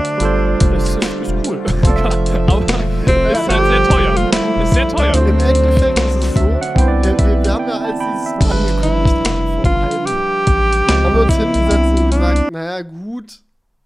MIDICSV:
0, 0, Header, 1, 6, 480
1, 0, Start_track
1, 0, Tempo, 821918
1, 1072, Time_signature, 4, 2, 24, 8
1, 7294, End_track
2, 0, Start_track
2, 0, Title_t, "Tine electric piano"
2, 0, Program_c, 0, 4
2, 0, Control_c, 0, 64, 127
2, 0, Note_on_c, 0, 50, 62
2, 0, Note_on_c, 0, 62, 67
2, 0, Note_on_c, 0, 66, 62
2, 0, Note_on_c, 0, 72, 76
2, 87, Note_off_c, 0, 50, 0
2, 95, Note_off_c, 0, 62, 0
2, 101, Note_off_c, 0, 66, 0
2, 104, Note_on_c, 0, 55, 80
2, 119, Control_c, 0, 64, 0
2, 120, Note_on_c, 0, 65, 70
2, 128, Note_off_c, 0, 72, 0
2, 132, Note_on_c, 0, 69, 72
2, 146, Note_on_c, 0, 72, 89
2, 210, Control_c, 0, 64, 127
2, 1048, Note_off_c, 0, 55, 0
2, 1056, Note_off_c, 0, 65, 0
2, 1063, Note_off_c, 0, 69, 0
2, 1066, Note_on_c, 0, 53, 80
2, 1070, Note_off_c, 0, 72, 0
2, 1080, Control_c, 0, 64, 0
2, 1080, Note_on_c, 0, 65, 77
2, 1093, Note_on_c, 0, 69, 74
2, 1106, Note_on_c, 0, 74, 68
2, 1135, Note_off_c, 0, 74, 0
2, 1145, Note_on_c, 0, 76, 82
2, 1169, Control_c, 0, 64, 127
2, 2010, Note_off_c, 0, 53, 0
2, 2017, Note_off_c, 0, 65, 0
2, 2021, Note_on_c, 0, 55, 66
2, 2023, Note_off_c, 0, 69, 0
2, 2033, Note_on_c, 0, 53, 66
2, 2040, Control_c, 0, 64, 0
2, 2046, Note_on_c, 0, 69, 60
2, 2050, Note_off_c, 0, 76, 0
2, 2061, Note_on_c, 0, 72, 77
2, 2130, Control_c, 0, 64, 127
2, 2967, Note_off_c, 0, 55, 0
2, 2973, Note_off_c, 0, 53, 0
2, 2977, Note_on_c, 0, 50, 68
2, 2980, Note_off_c, 0, 69, 0
2, 2987, Note_off_c, 0, 72, 0
2, 2990, Note_on_c, 0, 62, 57
2, 3000, Control_c, 0, 64, 0
2, 3005, Note_on_c, 0, 64, 50
2, 3017, Note_on_c, 0, 72, 76
2, 3042, Note_on_c, 0, 66, 54
2, 3044, Note_off_c, 0, 64, 0
2, 3113, Control_c, 0, 64, 127
2, 3717, Note_on_c, 0, 76, 74
2, 3850, Note_off_c, 0, 76, 0
2, 3863, Note_on_c, 0, 78, 76
2, 3925, Note_off_c, 0, 50, 0
2, 3931, Note_off_c, 0, 62, 0
2, 3940, Note_on_c, 0, 60, 81
2, 3945, Note_off_c, 0, 72, 0
2, 3948, Note_off_c, 0, 78, 0
2, 3955, Note_on_c, 0, 59, 75
2, 3958, Note_off_c, 0, 66, 0
2, 3958, Control_c, 0, 64, 0
2, 3960, Note_on_c, 0, 79, 67
2, 3965, Note_on_c, 0, 64, 72
2, 3979, Note_on_c, 0, 72, 72
2, 4011, Note_off_c, 0, 72, 0
2, 4017, Note_on_c, 0, 74, 84
2, 4053, Control_c, 0, 64, 127
2, 4179, Note_off_c, 0, 79, 0
2, 4198, Note_on_c, 0, 76, 73
2, 4418, Note_off_c, 0, 76, 0
2, 4435, Note_on_c, 0, 79, 62
2, 4569, Note_off_c, 0, 79, 0
2, 4581, Note_on_c, 0, 81, 69
2, 4667, Note_off_c, 0, 81, 0
2, 4674, Note_on_c, 0, 83, 65
2, 4675, Note_on_c, 0, 79, 65
2, 4812, Note_off_c, 0, 79, 0
2, 4823, Note_on_c, 0, 76, 64
2, 4886, Note_off_c, 0, 60, 0
2, 4894, Note_off_c, 0, 59, 0
2, 4894, Note_on_c, 0, 55, 69
2, 4896, Note_off_c, 0, 83, 0
2, 4899, Note_off_c, 0, 64, 0
2, 4908, Note_on_c, 0, 62, 71
2, 4918, Control_c, 0, 64, 0
2, 4921, Note_on_c, 0, 53, 62
2, 4926, Note_off_c, 0, 74, 0
2, 4932, Note_on_c, 0, 69, 64
2, 4968, Note_off_c, 0, 69, 0
2, 4971, Note_on_c, 0, 71, 82
2, 5026, Control_c, 0, 64, 127
2, 5049, Note_off_c, 0, 76, 0
2, 6319, Note_off_c, 0, 55, 0
2, 6326, Note_off_c, 0, 62, 0
2, 6333, Note_off_c, 0, 53, 0
2, 6346, Note_on_c, 0, 49, 62
2, 6350, Note_on_c, 0, 60, 49
2, 6358, Note_off_c, 0, 71, 0
2, 6359, Note_on_c, 0, 75, 54
2, 6360, Control_c, 0, 64, 0
2, 6367, Note_on_c, 0, 53, 62
2, 6473, Control_c, 0, 64, 127
2, 6806, Note_off_c, 0, 60, 0
2, 6813, Note_on_c, 0, 60, 62
2, 6826, Note_on_c, 0, 59, 54
2, 6829, Note_off_c, 0, 49, 0
2, 6835, Note_off_c, 0, 75, 0
2, 6838, Note_on_c, 0, 62, 55
2, 6839, Note_off_c, 0, 53, 0
2, 6840, Control_c, 0, 64, 0
2, 6851, Note_on_c, 0, 64, 64
2, 6958, Control_c, 0, 64, 127
2, 7294, Note_off_c, 0, 59, 0
2, 7294, Note_off_c, 0, 60, 0
2, 7294, Note_off_c, 0, 62, 0
2, 7294, Note_off_c, 0, 64, 0
2, 7294, End_track
3, 0, Start_track
3, 0, Title_t, "Tenor saxophone"
3, 0, Program_c, 1, 66
3, 0, Note_on_c, 1, 62, 86
3, 836, Note_off_c, 1, 62, 0
3, 1800, Note_on_c, 1, 60, 102
3, 1953, Note_on_c, 1, 64, 93
3, 1962, Note_off_c, 1, 60, 0
3, 2032, Note_off_c, 1, 64, 0
3, 2036, Note_on_c, 1, 67, 114
3, 2435, Note_on_c, 1, 65, 102
3, 2443, Note_off_c, 1, 67, 0
3, 2520, Note_off_c, 1, 65, 0
3, 2523, Note_on_c, 1, 64, 96
3, 2880, Note_off_c, 1, 64, 0
3, 2913, Note_on_c, 1, 62, 91
3, 3002, Note_on_c, 1, 60, 83
3, 3011, Note_off_c, 1, 62, 0
3, 3957, Note_off_c, 1, 60, 0
3, 5156, Note_on_c, 1, 64, 86
3, 5610, Note_off_c, 1, 64, 0
3, 5636, Note_on_c, 1, 65, 86
3, 5873, Note_on_c, 1, 67, 101
3, 5881, Note_off_c, 1, 65, 0
3, 6593, Note_on_c, 1, 64, 93
3, 6602, Note_off_c, 1, 67, 0
3, 7072, Note_off_c, 1, 64, 0
3, 7077, Note_on_c, 1, 62, 81
3, 7294, Note_off_c, 1, 62, 0
3, 7294, End_track
4, 0, Start_track
4, 0, Title_t, "Analog synth pad"
4, 0, Program_c, 2, 89
4, 0, Note_on_c, 2, 50, 75
4, 0, Note_on_c, 2, 54, 65
4, 0, Note_on_c, 2, 57, 65
4, 0, Note_on_c, 2, 62, 81
4, 104, Note_off_c, 2, 54, 0
4, 104, Note_off_c, 2, 62, 0
4, 117, Note_on_c, 2, 55, 64
4, 117, Note_on_c, 2, 65, 74
4, 1049, Note_off_c, 2, 57, 0
4, 1064, Note_off_c, 2, 65, 0
4, 1065, Note_off_c, 2, 55, 0
4, 1071, Note_on_c, 2, 57, 70
4, 1072, Note_on_c, 2, 53, 74
4, 1073, Note_on_c, 2, 76, 77
4, 2022, Note_off_c, 2, 53, 0
4, 2023, Note_off_c, 2, 76, 0
4, 2029, Note_on_c, 2, 55, 65
4, 2031, Note_on_c, 2, 53, 80
4, 2981, Note_off_c, 2, 53, 0
4, 2981, Note_off_c, 2, 55, 0
4, 2993, Note_on_c, 2, 62, 79
4, 2995, Note_on_c, 2, 54, 69
4, 3928, Note_off_c, 2, 57, 0
4, 3944, Note_off_c, 2, 54, 0
4, 3954, Note_on_c, 2, 52, 65
4, 3955, Note_on_c, 2, 71, 74
4, 4891, Note_off_c, 2, 50, 0
4, 4893, Note_off_c, 2, 62, 0
4, 4903, Note_off_c, 2, 52, 0
4, 4903, Note_off_c, 2, 71, 0
4, 7294, End_track
5, 0, Start_track
5, 0, Title_t, "Analog synth bass"
5, 0, Program_c, 3, 38
5, 120, Note_on_c, 3, 31, 102
5, 323, Note_off_c, 3, 31, 0
5, 359, Note_on_c, 3, 29, 94
5, 563, Note_off_c, 3, 29, 0
5, 600, Note_on_c, 3, 28, 46
5, 656, Note_off_c, 3, 28, 0
5, 746, Note_on_c, 3, 28, 81
5, 823, Note_off_c, 3, 28, 0
5, 988, Note_on_c, 3, 28, 87
5, 1065, Note_off_c, 3, 28, 0
5, 1073, Note_on_c, 3, 29, 102
5, 1487, Note_off_c, 3, 29, 0
5, 1560, Note_on_c, 3, 28, 98
5, 1764, Note_off_c, 3, 28, 0
5, 1797, Note_on_c, 3, 29, 90
5, 1921, Note_off_c, 3, 29, 0
5, 2040, Note_on_c, 3, 31, 97
5, 2244, Note_off_c, 3, 31, 0
5, 2282, Note_on_c, 3, 29, 92
5, 2484, Note_off_c, 3, 29, 0
5, 2518, Note_on_c, 3, 28, 49
5, 2575, Note_off_c, 3, 28, 0
5, 2666, Note_on_c, 3, 28, 85
5, 2744, Note_off_c, 3, 28, 0
5, 2906, Note_on_c, 3, 37, 79
5, 2984, Note_off_c, 3, 37, 0
5, 3000, Note_on_c, 3, 38, 108
5, 3411, Note_off_c, 3, 38, 0
5, 3480, Note_on_c, 3, 36, 88
5, 3684, Note_off_c, 3, 36, 0
5, 3716, Note_on_c, 3, 38, 94
5, 3840, Note_off_c, 3, 38, 0
5, 3951, Note_on_c, 3, 36, 116
5, 4158, Note_off_c, 3, 36, 0
5, 4200, Note_on_c, 3, 35, 103
5, 4403, Note_off_c, 3, 35, 0
5, 4914, Note_on_c, 3, 31, 109
5, 5327, Note_off_c, 3, 31, 0
5, 5400, Note_on_c, 3, 29, 89
5, 5604, Note_off_c, 3, 29, 0
5, 5635, Note_on_c, 3, 31, 82
5, 5759, Note_off_c, 3, 31, 0
5, 6118, Note_on_c, 3, 33, 89
5, 6322, Note_off_c, 3, 33, 0
5, 6361, Note_on_c, 3, 37, 91
5, 6483, Note_off_c, 3, 37, 0
5, 6504, Note_on_c, 3, 36, 88
5, 6582, Note_off_c, 3, 36, 0
5, 6745, Note_on_c, 3, 35, 69
5, 6823, Note_off_c, 3, 35, 0
5, 6841, Note_on_c, 3, 36, 106
5, 7251, Note_off_c, 3, 36, 0
5, 7294, End_track
6, 0, Start_track
6, 0, Title_t, "Drums"
6, 28, Note_on_c, 9, 42, 52
6, 86, Note_off_c, 9, 42, 0
6, 117, Note_on_c, 9, 42, 70
6, 176, Note_off_c, 9, 42, 0
6, 353, Note_on_c, 9, 42, 86
6, 356, Note_on_c, 9, 36, 99
6, 411, Note_off_c, 9, 42, 0
6, 415, Note_off_c, 9, 36, 0
6, 504, Note_on_c, 9, 42, 41
6, 562, Note_off_c, 9, 42, 0
6, 596, Note_on_c, 9, 26, 100
6, 596, Note_on_c, 9, 38, 110
6, 596, Note_on_c, 9, 42, 88
6, 655, Note_off_c, 9, 26, 0
6, 655, Note_off_c, 9, 38, 0
6, 655, Note_off_c, 9, 42, 0
6, 843, Note_on_c, 9, 42, 75
6, 902, Note_off_c, 9, 42, 0
6, 980, Note_on_c, 9, 42, 44
6, 1039, Note_off_c, 9, 42, 0
6, 1071, Note_on_c, 9, 36, 115
6, 1079, Note_on_c, 9, 42, 85
6, 1129, Note_off_c, 9, 36, 0
6, 1138, Note_off_c, 9, 42, 0
6, 1234, Note_on_c, 9, 42, 36
6, 1292, Note_off_c, 9, 42, 0
6, 1321, Note_on_c, 9, 42, 51
6, 1379, Note_off_c, 9, 42, 0
6, 1450, Note_on_c, 9, 36, 90
6, 1462, Note_on_c, 9, 42, 40
6, 1509, Note_off_c, 9, 36, 0
6, 1520, Note_off_c, 9, 42, 0
6, 1567, Note_on_c, 9, 42, 89
6, 1572, Note_on_c, 9, 26, 94
6, 1572, Note_on_c, 9, 38, 115
6, 1625, Note_off_c, 9, 42, 0
6, 1630, Note_off_c, 9, 26, 0
6, 1630, Note_off_c, 9, 38, 0
6, 1793, Note_on_c, 9, 36, 86
6, 1798, Note_on_c, 9, 42, 65
6, 1852, Note_off_c, 9, 36, 0
6, 1856, Note_off_c, 9, 42, 0
6, 1955, Note_on_c, 9, 42, 46
6, 2013, Note_off_c, 9, 42, 0
6, 2046, Note_on_c, 9, 42, 68
6, 2105, Note_off_c, 9, 42, 0
6, 2279, Note_on_c, 9, 36, 98
6, 2283, Note_on_c, 9, 42, 87
6, 2338, Note_off_c, 9, 36, 0
6, 2341, Note_off_c, 9, 42, 0
6, 2433, Note_on_c, 9, 42, 46
6, 2492, Note_off_c, 9, 42, 0
6, 2526, Note_on_c, 9, 26, 91
6, 2526, Note_on_c, 9, 38, 124
6, 2526, Note_on_c, 9, 42, 100
6, 2584, Note_off_c, 9, 26, 0
6, 2584, Note_off_c, 9, 38, 0
6, 2585, Note_off_c, 9, 42, 0
6, 2757, Note_on_c, 9, 36, 91
6, 2769, Note_on_c, 9, 42, 76
6, 2815, Note_off_c, 9, 36, 0
6, 2827, Note_off_c, 9, 42, 0
6, 2906, Note_on_c, 9, 42, 40
6, 2964, Note_off_c, 9, 42, 0
6, 3000, Note_on_c, 9, 42, 87
6, 3059, Note_off_c, 9, 42, 0
6, 3153, Note_on_c, 9, 42, 32
6, 3211, Note_off_c, 9, 42, 0
6, 3241, Note_on_c, 9, 42, 57
6, 3300, Note_off_c, 9, 42, 0
6, 3370, Note_on_c, 9, 36, 89
6, 3381, Note_on_c, 9, 42, 40
6, 3428, Note_off_c, 9, 36, 0
6, 3439, Note_off_c, 9, 42, 0
6, 3482, Note_on_c, 9, 42, 96
6, 3487, Note_on_c, 9, 26, 93
6, 3487, Note_on_c, 9, 38, 120
6, 3541, Note_off_c, 9, 42, 0
6, 3546, Note_off_c, 9, 26, 0
6, 3546, Note_off_c, 9, 38, 0
6, 3630, Note_on_c, 9, 42, 40
6, 3636, Note_on_c, 9, 38, 45
6, 3689, Note_off_c, 9, 42, 0
6, 3694, Note_off_c, 9, 38, 0
6, 3713, Note_on_c, 9, 36, 86
6, 3718, Note_on_c, 9, 42, 62
6, 3772, Note_off_c, 9, 36, 0
6, 3776, Note_off_c, 9, 42, 0
6, 3870, Note_on_c, 9, 42, 54
6, 3928, Note_off_c, 9, 42, 0
6, 3947, Note_on_c, 9, 36, 85
6, 3962, Note_on_c, 9, 42, 72
6, 4006, Note_off_c, 9, 36, 0
6, 4020, Note_off_c, 9, 42, 0
6, 4108, Note_on_c, 9, 42, 39
6, 4166, Note_off_c, 9, 42, 0
6, 4197, Note_on_c, 9, 42, 80
6, 4198, Note_on_c, 9, 36, 100
6, 4256, Note_off_c, 9, 42, 0
6, 4257, Note_off_c, 9, 36, 0
6, 4347, Note_on_c, 9, 42, 41
6, 4406, Note_off_c, 9, 42, 0
6, 4910, Note_on_c, 9, 36, 108
6, 4910, Note_on_c, 9, 49, 83
6, 4917, Note_on_c, 9, 42, 79
6, 4968, Note_off_c, 9, 36, 0
6, 4969, Note_off_c, 9, 49, 0
6, 4975, Note_off_c, 9, 42, 0
6, 5069, Note_on_c, 9, 42, 30
6, 5127, Note_off_c, 9, 42, 0
6, 5157, Note_on_c, 9, 42, 42
6, 5216, Note_off_c, 9, 42, 0
6, 5288, Note_on_c, 9, 36, 78
6, 5299, Note_on_c, 9, 42, 35
6, 5346, Note_off_c, 9, 36, 0
6, 5358, Note_off_c, 9, 42, 0
6, 5401, Note_on_c, 9, 42, 97
6, 5406, Note_on_c, 9, 26, 98
6, 5406, Note_on_c, 9, 38, 100
6, 5460, Note_off_c, 9, 42, 0
6, 5465, Note_off_c, 9, 26, 0
6, 5465, Note_off_c, 9, 38, 0
6, 5631, Note_on_c, 9, 36, 83
6, 5634, Note_on_c, 9, 42, 54
6, 5689, Note_off_c, 9, 36, 0
6, 5693, Note_off_c, 9, 42, 0
6, 5789, Note_on_c, 9, 42, 43
6, 5847, Note_off_c, 9, 42, 0
6, 5882, Note_on_c, 9, 42, 66
6, 5940, Note_off_c, 9, 42, 0
6, 6114, Note_on_c, 9, 42, 73
6, 6116, Note_on_c, 9, 36, 92
6, 6172, Note_off_c, 9, 42, 0
6, 6174, Note_off_c, 9, 36, 0
6, 6264, Note_on_c, 9, 42, 40
6, 6322, Note_off_c, 9, 42, 0
6, 6358, Note_on_c, 9, 26, 79
6, 6358, Note_on_c, 9, 38, 115
6, 6358, Note_on_c, 9, 42, 91
6, 6416, Note_off_c, 9, 26, 0
6, 6416, Note_off_c, 9, 38, 0
6, 6416, Note_off_c, 9, 42, 0
6, 6593, Note_on_c, 9, 36, 85
6, 6603, Note_on_c, 9, 42, 64
6, 6651, Note_off_c, 9, 36, 0
6, 6661, Note_off_c, 9, 42, 0
6, 6740, Note_on_c, 9, 42, 43
6, 6798, Note_off_c, 9, 42, 0
6, 6837, Note_on_c, 9, 42, 78
6, 6896, Note_off_c, 9, 42, 0
6, 6990, Note_on_c, 9, 42, 32
6, 7049, Note_off_c, 9, 42, 0
6, 7076, Note_on_c, 9, 42, 50
6, 7135, Note_off_c, 9, 42, 0
6, 7218, Note_on_c, 9, 42, 36
6, 7277, Note_off_c, 9, 42, 0
6, 7294, End_track
0, 0, End_of_file